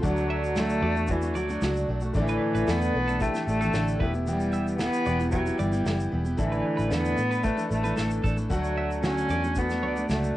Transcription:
0.01 D2 D3 F#3 A3 D4 F#4 D5, kick, shaker
0.07 F#3
0.17 shaker
0.30 E5
0.44 shaker
0.56 D3 F#3 A3 D4 F#4, snare, shaker
0.69 shaker
0.82 E2 F#3 A3 D4 F#4 D5
0.95 A3 D4 F#4, shaker
1.07 E3 A3 D4 F#4 D5, kick, shaker
1.22 A3 D4 F#4, shaker
1.35 D2 F#3 A3 D4 F#4 D5, shaker
1.49 A3 D4 F#4, shaker
1.62 C#2 D3 F#3 A3 D4 F#4, snare, shaker
1.76 shaker
1.88 B1 F#3 A3 D4 F#4
2.01 A3 D4 F#4, shaker
2.13 A1 A2 D3 E3 A3 D4 E4 A4 D5, kick, shaker
2.28 B4, shaker
2.55 A1 B4, shaker
2.67 E2 A2 D3 E3 A3 B3 D4 A4, snare, shaker
2.81 shaker
2.95 B1 E3 A3 D4 A4
3.07 E3 A3 D4 A4, shaker
3.20 A3 D4 E4 G4 B4, kick, shaker
3.34 E3 A3 D4 A4, snare, shaker
3.47 A1 E3 A3 D4 A4, shaker
3.61 E3 A3 D4 A4, shaker
3.73 A1 A2 D3 E3 A3 D4 A4, snare, shaker
3.88 shaker
3.99 E1 E3 B3 E4 G4 B4 E5, kick
4.14 B3 E4 G4, shaker
4.27 E3 G3 B3 E4 G4, shaker
4.40 shaker
4.53 E5, shaker
4.67 shaker
4.79 E3 B3 E4 G4, snare, shaker
4.93 shaker
5.06 E1 E3 B3 E4 G4 D5, shaker
5.20 B3 E4 G4, shaker
5.31 F#3 B3 E4 G4 B4, kick, shaker
5.46 B3 E4 G4, shaker
5.58 G1 E3 G3 B3 E4 G4 D5, shaker
5.72 B3 E4 G4, shaker
5.85 F#1 E3 B3 E4 G4, snare, shaker
6.00 shaker
6.12 E1 E3 B3 E4 G4
6.24 B3 E4 G4, shaker
6.37 A1 A2 D3 E3 A3 D4 E4 A4 E5, kick, shaker
6.52 B4, shaker
6.77 A1 B4, shaker
6.90 E2 A2 D3 E3 A3 B3 D4 A4, snare, shaker
7.05 shaker
7.17 A2 E3 A3 D4 A4, shaker
7.31 B4, shaker
7.43 A3 D4 E4 A4 B4, kick, shaker
7.56 E3 A3 D4 A4, shaker
7.69 A1 E3 A3 D4 A4, shaker
7.83 E3 A3 D4 A4 B4, shaker
7.96 A1 A2 D3 E3 A3 D4 A4, snare, shaker
8.10 shaker
8.23 A1 E3 A3 D4 A4, kick, shaker
8.37 E3 A3 D4 A4, shaker
8.49 D2 D3 F#3 A3 D4 F#4 A4 F#5, kick, shaker
8.64 shaker
8.78 E5
8.91 shaker
9.03 D3 F#3 A3 C#4 D4 F#4, snare, shaker
9.18 shaker
9.29 E2 F#3 A3 D4 F#4 D5, shaker
9.43 A3 D4 F#4, shaker
9.55 B3 D4 F#4 A4 F#5, kick, shaker
9.70 A3 D4 F#4, snare, shaker
9.82 D2 F#3 A3 D4 F#4 D5
9.96 A3 D4 F#4, shaker
10.09 C#2 D3 F#3 A3 D4 F#4, snare, shaker
10.24 shaker

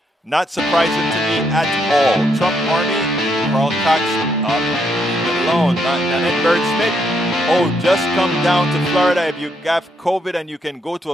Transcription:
0.58 D3 A3 D4
1.10 A3 E4 A4
1.36 D3 A3
1.63 G3 D4 G4
1.90 A3 E4 A4
2.15 D3 A3
2.41 D3 A3 D4
2.66 D3 A3 D4
3.18 A3 E4 A4
3.44 D3 A3
3.70 G3 D4 G4
3.96 A3 E4 A4
4.21 D3 A3
4.48 D3 A3 D4
4.73 A#2 F3 A#3
5.25 F3 C4 F4
5.52 A#2 F3
5.77 F3 C4 F4
6.29 D3 A3 D4
6.80 A#2 F3 A#3
7.32 F3 C4 F4
7.58 A#2 F3
7.84 F3 C4 F4
8.34 D3 A3 D4
8.85 D3 A3 D4

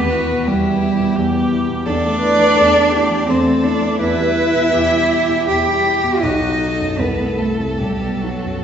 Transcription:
Already playing: E2 B3 G4 B4
0.11 E4 F#4
0.31 B2
0.46 E2 G3 E4 G4
0.65 B3
0.82 E4
1.00 B2
1.16 E2 G4
1.34 B3
1.52 E4
1.69 B2
1.86 E2 D4 A4 D5
2.05 A3
2.20 E4 B4
2.39 E3
2.56 E2 A4
2.76 A3
2.92 E4 G4
3.11 E3
3.27 E2 C4 A4 C5
3.46 A3
3.64 D4 E4 D5
3.82 E3
4.00 E2 E4 B4 E5
4.18 G3
4.37 E4
4.54 B2
4.72 E2 G4
4.92 G3
5.11 E4
5.29 B2
5.48 E2 E4 G4 G5
5.66 G3
5.86 E4
6.04 B2
6.22 B1 D#4 F#4 D#5
6.41 F#3
6.59 F#4 A4
6.79 F#2
6.99 C2 B3 B4
7.18 A3
7.38 A3 E4 A4
7.60 C3
7.78 B1 G3 G4
8.01 B3
8.22 F#3 D#4 F#4
8.44 F#2

